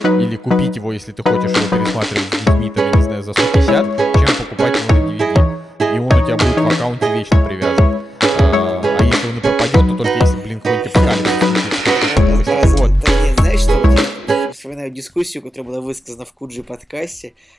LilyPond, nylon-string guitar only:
\new Staff \with { instrumentName = "Nylon-string guitar" } { \time 4/4 \key e \major \tempo 4 = 99 r1 | r8 <cis' gis' b'>16 r8. <cis' gis' b'>16 <cis' gis' b'>16 r8 <cis' gis' b'>16 r8. <cis' gis' b'>16 r16 | r8 <e' gis' dis''>16 r8. <e' gis' dis''>16 r8. <e' gis' dis''>16 r8. <e' gis' dis''>16 r16 | r8 <cis' gis' b'>16 r8. <cis' gis' b'>16 <cis' gis' b'>16 r8 <cis' gis' b'>16 r8. <cis' gis' b'>16 r16 |
r8 <dis' fis' b'>16 r8. <dis' fis' b'>16 r8. <dis' fis' b'>16 r8. <dis' fis' b'>16 r16 | r8 <cis' gis' b'>16 r8. <cis' gis' b'>16 r8. <cis' gis' b'>16 r8. <cis' gis' b'>16 r16 | }